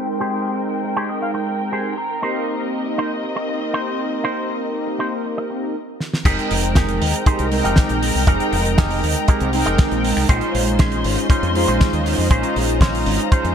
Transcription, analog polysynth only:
Already playing: G#3 C4 D#4 A#4 G5
2.22 A#3 C4 D#4 G4 A#4
6.25 G#3 C4 D#4 A#4 G5
7.27 G#3 C4 D#4 G4 A#4
7.51 G#3 C4 D#4 A#4 G5
8.27 G#3 C4
9.28 G#3 C4 D#4 G4 A#4
9.53 G#3 C4 D#4 A#4 G5
10.29 C#4 D#4 F4 C5
11.30 G#3 C#4 D#4 F4 C5
11.54 G#3 C#4 D#4 F4 C5
12.30 G#3 C#4 D#4 F4 C5
13.32 G#3 C#4 D#4 F4 C5

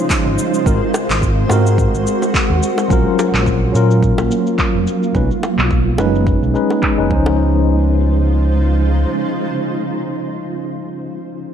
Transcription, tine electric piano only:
Already playing: F3 C#4 D#4 C5
0.65 G#3 C4 F#4 A#4
1.48 G#3 C4 F#4
1.53 A#4
2.88 F#3 C#4 F4
2.93 A#4
3.72 F#3 C#4 F4
3.76 A#4
5.14 G#3 C#4 D#4 B4
5.98 G#3 C#4 D#4 B4
6.54 G#3 C#4 D#4 B4
6.98 G#3 C#4 D#4 B4
7.08 F3 C#4
7.12 D#4 C5

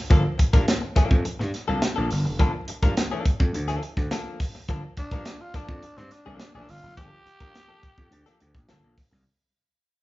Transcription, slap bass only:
0.11 G1
0.39 muted slap bass stroke
0.54 G2
0.96 muted slap bass stroke
1.11 F2
1.26 muted slap bass stroke
1.40 G2
1.69 C2
1.98 A#1
2.12 G1
2.26 F1
2.39 G1
2.69 muted slap bass stroke
2.82 G2
3.26 muted slap bass stroke
3.40 F2
3.55 D2
3.97 D2
4.69 G1
4.97 muted slap bass stroke
5.12 G2
5.54 muted slap bass stroke
5.69 F2
5.83 muted slap bass stroke
5.97 G2
6.26 C2
6.54 A#1
6.69 G1
6.83 F1
6.98 G1
7.26 muted slap bass stroke
7.41 G2
7.83 muted slap bass stroke
7.98 F2
8.12 D2
8.41 D2
8.55 A#1
8.69 G1
8.83 A#1
9.12 C2

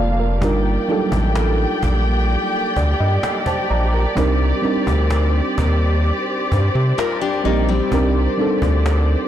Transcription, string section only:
Already playing: A#3 F4 A4 F5
0.43 G4 D5 G5
4.17 C5

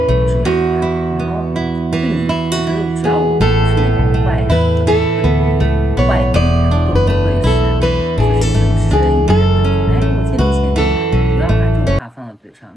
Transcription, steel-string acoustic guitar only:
Already playing: B4
0.46 F#4
3.05 G#4
3.42 A4
4.52 B4
4.88 A4
5.99 C#5
6.36 D5
6.96 B4
7.10 B4
7.47 A4
7.83 B4
8.20 G#4
8.41 A4
8.93 G#4
9.30 A4
10.40 B4
10.78 A4
11.88 C#5

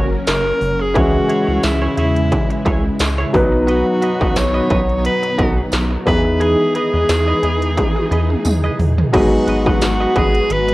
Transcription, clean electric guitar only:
Already playing: F#4 A#4 C#5
0.11 muted clean electric guitar stroke
0.27 muted clean electric guitar stroke
0.46 muted clean electric guitar stroke
0.80 muted clean electric guitar stroke
0.94 E4 G#4 C#5
1.14 muted clean electric guitar stroke
1.29 E4 G#4 C#5
1.47 E4 G#4 C#5
1.63 muted clean electric guitar stroke
1.82 E4 G#4 C#5
1.97 E4 G#4 C#5
2.16 muted clean electric guitar stroke
2.32 muted clean electric guitar stroke
2.50 muted clean electric guitar stroke
2.65 E4 G#4 C#5
2.84 muted clean electric guitar stroke
2.99 muted clean electric guitar stroke
3.18 E4 G#4 C#5
3.52 muted clean electric guitar stroke
3.67 F#4 B4 D#5
3.86 muted clean electric guitar stroke
4.01 F#4 B4 D#5
4.20 F#4 B4 D#5
4.35 muted clean electric guitar stroke
4.54 F#4 B4 D#5
4.70 F#4 B4 D#5
4.89 muted clean electric guitar stroke
5.04 muted clean electric guitar stroke
5.23 muted clean electric guitar stroke
5.38 F#4 B4 D#5
5.57 muted clean electric guitar stroke
5.72 muted clean electric guitar stroke
5.91 muted clean electric guitar stroke
6.25 muted clean electric guitar stroke
6.40 G#4 B4 D#5
6.75 G#4 B4 D#5
6.94 G#4 B4 D#5
7.09 muted clean electric guitar stroke
7.28 G#4 B4 D#5
7.43 G#4 B4 D#5
7.62 muted clean electric guitar stroke
7.77 muted clean electric guitar stroke
7.96 muted clean electric guitar stroke
8.11 G#4 B4 D#5
8.30 muted clean electric guitar stroke
8.45 muted clean electric guitar stroke
8.64 G#4 B4 D#5
8.80 muted clean electric guitar stroke
8.98 muted clean electric guitar stroke
9.13 F#4 B4 D#5
9.32 muted clean electric guitar stroke
9.47 F#4 B4 D#5
9.66 F#4 B4 D#5
9.81 muted clean electric guitar stroke
10.00 F#4 B4 D#5
10.16 F#4 B4 D#5
10.35 muted clean electric guitar stroke
10.50 muted clean electric guitar stroke
10.68 muted clean electric guitar stroke

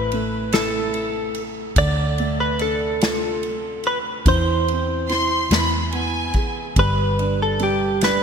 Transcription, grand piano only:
Already playing: A3 E4
0.13 A3
0.54 E4
1.77 D3
2.20 A3
2.60 D4
3.01 F4
4.27 E3
4.68 C4
5.10 E3
5.51 E3
5.93 B3
6.35 G#4
6.77 G3
7.19 D4
7.60 G3
8.03 D4

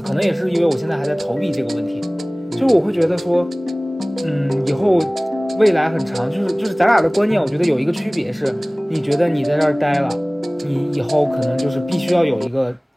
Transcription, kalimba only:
0.06 G3
0.21 B4
0.55 G4
0.71 A4
0.87 G4
1.04 D5
1.21 B4
1.37 D4
1.70 D4
2.02 F3
2.19 A4
2.52 F4
2.68 G4
2.84 F4
3.01 C5
3.17 A4
3.34 C4
3.67 C4
4.00 G3
4.16 B4
4.50 G4
4.67 A4
4.82 G4
4.99 G5
5.16 E5
5.32 C4
5.65 G4
5.98 G3
6.14 B4
6.47 G4
6.64 A4
6.80 G4
6.97 A4
7.13 F4
7.30 D3
7.63 A3
7.96 G3
8.45 G4
8.78 G4
8.95 G4
9.11 F5
9.27 D4
9.43 D5
9.60 D4
9.93 F3
10.10 B4
10.43 F4
10.76 F4
11.09 E5
11.25 C4
11.41 C5
11.58 C4
11.91 G3
12.08 C5
12.41 G4

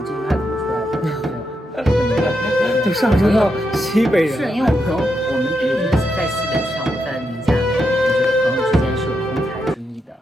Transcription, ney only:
0.01 G4
0.31 A4
1.87 B4
2.11 D5
2.19 C5
2.98 A4
3.15 G4
4.69 B4
4.99 C5
5.78 D5
5.93 E5
7.48 B4
7.79 C5
8.59 A4
8.75 G4
9.61 A4
9.71 G4

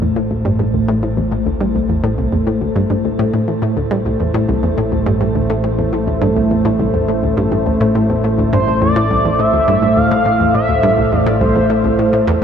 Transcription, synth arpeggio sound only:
0.02 E2
0.16 A2
0.31 D2
0.45 G2
0.59 G2
0.74 D2
0.88 A2
1.03 A2
1.17 E2
1.32 A2
1.46 D2
1.61 G2
1.75 C2
1.89 E2
2.04 A2
2.18 C2
2.32 E2
2.47 A2
2.61 D2
2.76 G2
2.90 G2
3.05 D2
3.19 A2
3.34 A2
3.48 E2
3.62 A2
3.77 D2
3.91 G2
4.05 C2
4.20 E2
4.34 A2
4.49 C2
4.63 E2
4.78 A2
4.92 D2
5.06 G2
5.21 G2
5.35 D2
5.50 A2
5.64 A2
5.78 E2
5.93 A2
6.07 D2
6.22 G2
6.36 C2
6.51 E2
6.65 A2
6.79 C2
6.94 E2
7.08 A2
7.23 D2
7.37 G2
7.52 G2
7.66 D2
7.81 A2
7.95 A2
8.10 E2
8.24 A2
8.38 D2
8.53 G2
8.67 C2
8.82 E2
8.96 A2
9.11 C2
9.25 E2
9.39 A2
9.54 D2
9.68 G2
9.82 G2
9.97 D2
10.11 A2
10.26 A2
10.40 E2
10.55 A2
10.69 D2
10.83 G2
10.98 C2
11.12 E2
11.27 A2
11.41 C2
11.56 E2
11.70 A2
11.84 C2
11.99 A2
12.13 A2
12.27 E2

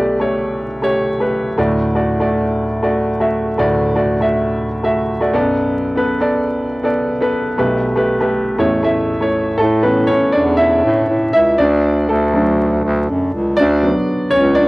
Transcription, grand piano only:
Already playing: B1 B2 A3 G4 B4 D5
0.20 A3 G4 C#5
0.82 A3 G4 C#5
1.20 A3 G4 B4
1.58 D2 A2 A3 F#4 D5
1.95 A3 F#4 D5
2.20 A3 F#4 D5
2.82 A3 F#4 D5
3.20 A3 F#4 E5
3.58 D2 A2 A3 F#4 D5
3.95 A3 F#4 D5
4.20 A3 F#4 E5
4.83 A3 F#4 E5
5.21 A3 F#4 D5
5.33 B1 F#2 B3 A4 D5
5.96 B3 A4 B4
6.20 B3 A4 D5
6.83 B3 A4 D5
7.21 B3 A4 B4
7.58 B1 B2 A3 G4 B4
7.96 A3 G4 B4
8.21 A3 G4 B4
8.58 A1 E2 A3 E4 C#5
8.83 A3 E4 E5
9.21 A3 E4 C#5
9.58 A3 A4
9.83 E3 A3 B3 C#4 B4
10.07 C#4 C#5
10.32 D4 D5
10.57 E4 E5
11.33 E4 E5
11.58 D4 D5
12.09 A3 A4
12.33 F#3 A3 D4
13.57 D4 D5
13.83 F#3 B3 D4
14.30 C#4 C#5
14.55 D4 D5

